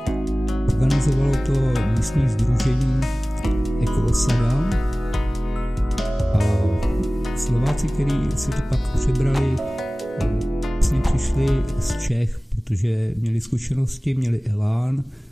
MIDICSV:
0, 0, Header, 1, 6, 480
1, 0, Start_track
1, 0, Key_signature, 4, "major"
1, 0, Tempo, 845070
1, 37, Time_signature, 4, 2, 24, 8
1, 6866, End_track
2, 0, Start_track
2, 0, Title_t, "Synth bell"
2, 0, Program_c, 0, 98
2, 2197, Note_on_c, 0, 83, 56
2, 2347, Note_on_c, 0, 87, 54
2, 2496, Note_on_c, 0, 88, 60
2, 3150, Note_off_c, 0, 88, 0
2, 3157, Note_on_c, 0, 88, 65
2, 3395, Note_off_c, 0, 83, 0
2, 3530, Note_off_c, 0, 87, 0
2, 4094, Note_off_c, 0, 88, 0
2, 6866, End_track
3, 0, Start_track
3, 0, Title_t, "Synth keys"
3, 0, Program_c, 1, 88
3, 0, Control_c, 1, 64, 127
3, 33, Note_on_c, 1, 56, 79
3, 38, Note_on_c, 1, 60, 68
3, 44, Note_on_c, 1, 63, 72
3, 45, Control_c, 1, 64, 0
3, 50, Note_on_c, 1, 66, 86
3, 130, Control_c, 1, 64, 127
3, 1932, Note_off_c, 1, 56, 0
3, 1935, Note_off_c, 1, 60, 0
3, 1938, Note_off_c, 1, 63, 0
3, 1941, Note_off_c, 1, 66, 0
3, 1952, Note_on_c, 1, 56, 78
3, 1958, Note_on_c, 1, 59, 73
3, 1963, Note_on_c, 1, 63, 75
3, 1965, Control_c, 1, 64, 0
3, 1970, Note_on_c, 1, 66, 86
3, 2065, Control_c, 1, 64, 127
3, 3378, Note_off_c, 1, 63, 0
3, 3381, Note_off_c, 1, 66, 0
3, 3401, Note_on_c, 1, 76, 63
3, 3405, Note_on_c, 1, 73, 59
3, 3513, Note_off_c, 1, 76, 0
3, 3514, Note_off_c, 1, 73, 0
3, 3521, Note_on_c, 1, 73, 68
3, 3633, Note_off_c, 1, 73, 0
3, 3640, Note_on_c, 1, 71, 67
3, 3644, Note_on_c, 1, 68, 60
3, 3753, Note_off_c, 1, 68, 0
3, 3753, Note_off_c, 1, 71, 0
3, 3760, Note_on_c, 1, 68, 68
3, 3764, Note_on_c, 1, 64, 54
3, 3852, Note_off_c, 1, 56, 0
3, 3855, Note_off_c, 1, 59, 0
3, 3872, Note_on_c, 1, 56, 75
3, 3878, Note_on_c, 1, 59, 68
3, 3884, Control_c, 1, 64, 0
3, 3884, Note_on_c, 1, 63, 65
3, 3890, Note_on_c, 1, 66, 77
3, 3987, Note_off_c, 1, 68, 0
3, 3989, Note_off_c, 1, 64, 0
3, 3998, Control_c, 1, 64, 127
3, 5052, Note_off_c, 1, 56, 0
3, 5055, Note_off_c, 1, 59, 0
3, 5058, Note_off_c, 1, 63, 0
3, 5061, Note_off_c, 1, 66, 0
3, 5077, Note_on_c, 1, 56, 51
3, 5081, Note_on_c, 1, 59, 48
3, 5084, Note_on_c, 1, 63, 47
3, 5086, Note_on_c, 1, 66, 57
3, 5442, Note_on_c, 1, 76, 63
3, 5445, Note_on_c, 1, 73, 50
3, 5554, Note_off_c, 1, 76, 0
3, 5556, Note_off_c, 1, 73, 0
3, 5562, Note_on_c, 1, 73, 69
3, 5674, Note_off_c, 1, 73, 0
3, 5682, Note_on_c, 1, 71, 64
3, 5686, Note_on_c, 1, 68, 52
3, 5787, Note_off_c, 1, 56, 0
3, 5793, Note_off_c, 1, 59, 0
3, 5794, Note_on_c, 1, 56, 73
3, 5800, Note_on_c, 1, 59, 70
3, 5801, Note_off_c, 1, 63, 0
3, 5802, Note_off_c, 1, 66, 0
3, 5805, Note_on_c, 1, 62, 68
3, 5806, Control_c, 1, 64, 0
3, 5811, Note_on_c, 1, 65, 80
3, 5896, Control_c, 1, 64, 127
3, 5908, Note_off_c, 1, 71, 0
3, 5910, Note_off_c, 1, 68, 0
3, 6866, Note_off_c, 1, 56, 0
3, 6866, Note_off_c, 1, 59, 0
3, 6866, Note_off_c, 1, 62, 0
3, 6866, Note_off_c, 1, 65, 0
3, 6866, End_track
4, 0, Start_track
4, 0, Title_t, "Clean electric guitar"
4, 0, Program_c, 2, 27
4, 0, Note_on_c, 2, 59, 62
4, 0, Note_on_c, 2, 63, 64
4, 0, Note_on_c, 2, 68, 68
4, 37, Note_on_c, 2, 44, 91
4, 86, Note_off_c, 2, 59, 0
4, 276, Note_on_c, 2, 54, 64
4, 293, Note_off_c, 2, 68, 0
4, 509, Note_off_c, 2, 54, 0
4, 516, Note_on_c, 2, 54, 65
4, 519, Note_on_c, 2, 60, 68
4, 521, Note_off_c, 2, 63, 0
4, 523, Note_on_c, 2, 63, 68
4, 749, Note_off_c, 2, 60, 0
4, 756, Note_on_c, 2, 60, 61
4, 989, Note_off_c, 2, 54, 0
4, 992, Note_off_c, 2, 60, 0
4, 996, Note_on_c, 2, 54, 63
4, 999, Note_on_c, 2, 60, 67
4, 1000, Note_off_c, 2, 63, 0
4, 1003, Note_on_c, 2, 63, 70
4, 1470, Note_off_c, 2, 54, 0
4, 1477, Note_on_c, 2, 54, 61
4, 1715, Note_off_c, 2, 63, 0
4, 1717, Note_on_c, 2, 63, 69
4, 1957, Note_off_c, 2, 44, 0
4, 1957, Note_on_c, 2, 52, 95
4, 2005, Note_off_c, 2, 54, 0
4, 2006, Note_off_c, 2, 60, 0
4, 2197, Note_on_c, 2, 56, 64
4, 2434, Note_off_c, 2, 56, 0
4, 2437, Note_on_c, 2, 56, 62
4, 2440, Note_on_c, 2, 59, 62
4, 2441, Note_off_c, 2, 63, 0
4, 2444, Note_on_c, 2, 63, 68
4, 2675, Note_off_c, 2, 59, 0
4, 2678, Note_on_c, 2, 59, 65
4, 2915, Note_off_c, 2, 56, 0
4, 2917, Note_on_c, 2, 56, 65
4, 2918, Note_off_c, 2, 59, 0
4, 2920, Note_on_c, 2, 59, 63
4, 2921, Note_off_c, 2, 63, 0
4, 2923, Note_on_c, 2, 63, 68
4, 3394, Note_off_c, 2, 56, 0
4, 3397, Note_on_c, 2, 56, 58
4, 3634, Note_off_c, 2, 63, 0
4, 3637, Note_on_c, 2, 63, 67
4, 3875, Note_off_c, 2, 52, 0
4, 3878, Note_on_c, 2, 52, 85
4, 4116, Note_off_c, 2, 56, 0
4, 4118, Note_on_c, 2, 56, 60
4, 4119, Note_off_c, 2, 59, 0
4, 4122, Note_on_c, 2, 59, 58
4, 4123, Note_off_c, 2, 63, 0
4, 4125, Note_on_c, 2, 63, 65
4, 4595, Note_off_c, 2, 56, 0
4, 4597, Note_on_c, 2, 56, 54
4, 4836, Note_off_c, 2, 59, 0
4, 4838, Note_on_c, 2, 57, 61
4, 4958, Note_off_c, 2, 57, 0
4, 4958, Note_on_c, 2, 59, 52
4, 5311, Note_off_c, 2, 63, 0
4, 5318, Note_on_c, 2, 63, 62
4, 5551, Note_off_c, 2, 59, 0
4, 5558, Note_on_c, 2, 59, 60
4, 5796, Note_off_c, 2, 52, 0
4, 5798, Note_on_c, 2, 52, 85
4, 5846, Note_off_c, 2, 63, 0
4, 6036, Note_off_c, 2, 56, 0
4, 6039, Note_on_c, 2, 56, 61
4, 6040, Note_off_c, 2, 59, 0
4, 6042, Note_on_c, 2, 62, 61
4, 6046, Note_on_c, 2, 65, 67
4, 6511, Note_off_c, 2, 56, 0
4, 6518, Note_on_c, 2, 56, 57
4, 6751, Note_off_c, 2, 62, 0
4, 6757, Note_on_c, 2, 62, 60
4, 6866, Note_off_c, 2, 52, 0
4, 6866, Note_off_c, 2, 56, 0
4, 6866, Note_off_c, 2, 62, 0
4, 6866, Note_off_c, 2, 65, 0
4, 6866, End_track
5, 0, Start_track
5, 0, Title_t, "808-style bass"
5, 0, Program_c, 3, 38
5, 37, Note_on_c, 3, 32, 112
5, 1095, Note_off_c, 3, 32, 0
5, 1117, Note_on_c, 3, 32, 105
5, 1934, Note_off_c, 3, 32, 0
5, 1957, Note_on_c, 3, 28, 112
5, 2303, Note_off_c, 3, 28, 0
5, 2318, Note_on_c, 3, 28, 104
5, 2663, Note_off_c, 3, 28, 0
5, 2677, Note_on_c, 3, 28, 101
5, 2908, Note_off_c, 3, 28, 0
5, 2918, Note_on_c, 3, 28, 107
5, 3263, Note_off_c, 3, 28, 0
5, 3278, Note_on_c, 3, 28, 108
5, 3508, Note_off_c, 3, 28, 0
5, 3518, Note_on_c, 3, 40, 97
5, 3863, Note_off_c, 3, 40, 0
5, 3878, Note_on_c, 3, 28, 100
5, 4718, Note_on_c, 3, 35, 94
5, 4727, Note_off_c, 3, 28, 0
5, 4838, Note_on_c, 3, 28, 92
5, 4846, Note_off_c, 3, 35, 0
5, 4952, Note_off_c, 3, 28, 0
5, 4958, Note_on_c, 3, 28, 101
5, 5318, Note_on_c, 3, 40, 91
5, 5327, Note_off_c, 3, 28, 0
5, 5432, Note_off_c, 3, 40, 0
5, 5798, Note_on_c, 3, 28, 105
5, 6143, Note_off_c, 3, 28, 0
5, 6158, Note_on_c, 3, 35, 99
5, 6503, Note_off_c, 3, 35, 0
5, 6517, Note_on_c, 3, 28, 98
5, 6748, Note_off_c, 3, 28, 0
5, 6757, Note_on_c, 3, 32, 102
5, 6866, Note_off_c, 3, 32, 0
5, 6866, End_track
6, 0, Start_track
6, 0, Title_t, "Drums"
6, 37, Note_on_c, 9, 36, 110
6, 37, Note_on_c, 9, 42, 72
6, 94, Note_off_c, 9, 36, 0
6, 94, Note_off_c, 9, 42, 0
6, 155, Note_on_c, 9, 42, 51
6, 211, Note_off_c, 9, 42, 0
6, 275, Note_on_c, 9, 42, 65
6, 332, Note_off_c, 9, 42, 0
6, 398, Note_on_c, 9, 42, 54
6, 455, Note_off_c, 9, 42, 0
6, 513, Note_on_c, 9, 42, 76
6, 518, Note_on_c, 9, 38, 122
6, 569, Note_off_c, 9, 42, 0
6, 575, Note_off_c, 9, 38, 0
6, 636, Note_on_c, 9, 42, 55
6, 693, Note_off_c, 9, 42, 0
6, 758, Note_on_c, 9, 42, 79
6, 815, Note_off_c, 9, 42, 0
6, 878, Note_on_c, 9, 42, 50
6, 935, Note_off_c, 9, 42, 0
6, 998, Note_on_c, 9, 42, 76
6, 1054, Note_off_c, 9, 42, 0
6, 1117, Note_on_c, 9, 36, 87
6, 1117, Note_on_c, 9, 42, 51
6, 1173, Note_off_c, 9, 36, 0
6, 1173, Note_off_c, 9, 42, 0
6, 1237, Note_on_c, 9, 36, 99
6, 1294, Note_off_c, 9, 36, 0
6, 1358, Note_on_c, 9, 42, 59
6, 1415, Note_off_c, 9, 42, 0
6, 1476, Note_on_c, 9, 38, 123
6, 1476, Note_on_c, 9, 42, 80
6, 1533, Note_off_c, 9, 38, 0
6, 1533, Note_off_c, 9, 42, 0
6, 1597, Note_on_c, 9, 42, 53
6, 1654, Note_off_c, 9, 42, 0
6, 1717, Note_on_c, 9, 42, 50
6, 1718, Note_on_c, 9, 46, 83
6, 1774, Note_off_c, 9, 42, 0
6, 1775, Note_off_c, 9, 46, 0
6, 1837, Note_on_c, 9, 42, 88
6, 1894, Note_off_c, 9, 42, 0
6, 1957, Note_on_c, 9, 36, 121
6, 1957, Note_on_c, 9, 42, 67
6, 2014, Note_off_c, 9, 36, 0
6, 2014, Note_off_c, 9, 42, 0
6, 2075, Note_on_c, 9, 42, 50
6, 2132, Note_off_c, 9, 42, 0
6, 2196, Note_on_c, 9, 42, 65
6, 2253, Note_off_c, 9, 42, 0
6, 2317, Note_on_c, 9, 36, 94
6, 2319, Note_on_c, 9, 42, 52
6, 2374, Note_off_c, 9, 36, 0
6, 2376, Note_off_c, 9, 42, 0
6, 2435, Note_on_c, 9, 42, 70
6, 2440, Note_on_c, 9, 38, 121
6, 2492, Note_off_c, 9, 42, 0
6, 2497, Note_off_c, 9, 38, 0
6, 2557, Note_on_c, 9, 42, 51
6, 2614, Note_off_c, 9, 42, 0
6, 2677, Note_on_c, 9, 36, 103
6, 2679, Note_on_c, 9, 42, 84
6, 2734, Note_off_c, 9, 36, 0
6, 2736, Note_off_c, 9, 42, 0
6, 2799, Note_on_c, 9, 42, 51
6, 2856, Note_off_c, 9, 42, 0
6, 2918, Note_on_c, 9, 36, 96
6, 2919, Note_on_c, 9, 42, 75
6, 2974, Note_off_c, 9, 36, 0
6, 2976, Note_off_c, 9, 42, 0
6, 3039, Note_on_c, 9, 42, 57
6, 3096, Note_off_c, 9, 42, 0
6, 3277, Note_on_c, 9, 36, 94
6, 3278, Note_on_c, 9, 42, 36
6, 3334, Note_off_c, 9, 36, 0
6, 3335, Note_off_c, 9, 42, 0
6, 3358, Note_on_c, 9, 42, 49
6, 3397, Note_on_c, 9, 38, 123
6, 3415, Note_off_c, 9, 42, 0
6, 3438, Note_on_c, 9, 42, 60
6, 3454, Note_off_c, 9, 38, 0
6, 3495, Note_off_c, 9, 42, 0
6, 3518, Note_on_c, 9, 36, 95
6, 3519, Note_on_c, 9, 42, 53
6, 3575, Note_off_c, 9, 36, 0
6, 3576, Note_off_c, 9, 42, 0
6, 3639, Note_on_c, 9, 46, 84
6, 3696, Note_off_c, 9, 46, 0
6, 3878, Note_on_c, 9, 36, 108
6, 3878, Note_on_c, 9, 42, 64
6, 3935, Note_off_c, 9, 36, 0
6, 3935, Note_off_c, 9, 42, 0
6, 3995, Note_on_c, 9, 42, 45
6, 4052, Note_off_c, 9, 42, 0
6, 4116, Note_on_c, 9, 42, 60
6, 4173, Note_off_c, 9, 42, 0
6, 4239, Note_on_c, 9, 42, 51
6, 4296, Note_off_c, 9, 42, 0
6, 4354, Note_on_c, 9, 42, 70
6, 4360, Note_on_c, 9, 39, 115
6, 4411, Note_off_c, 9, 42, 0
6, 4417, Note_off_c, 9, 39, 0
6, 4478, Note_on_c, 9, 42, 48
6, 4534, Note_off_c, 9, 42, 0
6, 4599, Note_on_c, 9, 42, 79
6, 4656, Note_off_c, 9, 42, 0
6, 4719, Note_on_c, 9, 42, 48
6, 4776, Note_off_c, 9, 42, 0
6, 4839, Note_on_c, 9, 42, 73
6, 4895, Note_off_c, 9, 42, 0
6, 4957, Note_on_c, 9, 36, 86
6, 4958, Note_on_c, 9, 42, 52
6, 5014, Note_off_c, 9, 36, 0
6, 5014, Note_off_c, 9, 42, 0
6, 5077, Note_on_c, 9, 36, 98
6, 5134, Note_off_c, 9, 36, 0
6, 5199, Note_on_c, 9, 42, 54
6, 5255, Note_off_c, 9, 42, 0
6, 5316, Note_on_c, 9, 39, 110
6, 5316, Note_on_c, 9, 42, 70
6, 5373, Note_off_c, 9, 39, 0
6, 5373, Note_off_c, 9, 42, 0
6, 5438, Note_on_c, 9, 42, 47
6, 5495, Note_off_c, 9, 42, 0
6, 5557, Note_on_c, 9, 42, 44
6, 5614, Note_off_c, 9, 42, 0
6, 5677, Note_on_c, 9, 42, 82
6, 5734, Note_off_c, 9, 42, 0
6, 5797, Note_on_c, 9, 36, 106
6, 5797, Note_on_c, 9, 42, 64
6, 5854, Note_off_c, 9, 36, 0
6, 5854, Note_off_c, 9, 42, 0
6, 5914, Note_on_c, 9, 42, 48
6, 5971, Note_off_c, 9, 42, 0
6, 6035, Note_on_c, 9, 42, 63
6, 6092, Note_off_c, 9, 42, 0
6, 6157, Note_on_c, 9, 36, 85
6, 6158, Note_on_c, 9, 42, 49
6, 6214, Note_off_c, 9, 36, 0
6, 6215, Note_off_c, 9, 42, 0
6, 6273, Note_on_c, 9, 42, 65
6, 6279, Note_on_c, 9, 39, 116
6, 6330, Note_off_c, 9, 42, 0
6, 6336, Note_off_c, 9, 39, 0
6, 6396, Note_on_c, 9, 42, 49
6, 6453, Note_off_c, 9, 42, 0
6, 6517, Note_on_c, 9, 36, 97
6, 6518, Note_on_c, 9, 42, 75
6, 6574, Note_off_c, 9, 36, 0
6, 6575, Note_off_c, 9, 42, 0
6, 6638, Note_on_c, 9, 42, 44
6, 6695, Note_off_c, 9, 42, 0
6, 6757, Note_on_c, 9, 36, 85
6, 6759, Note_on_c, 9, 42, 71
6, 6814, Note_off_c, 9, 36, 0
6, 6815, Note_off_c, 9, 42, 0
6, 6866, End_track
0, 0, End_of_file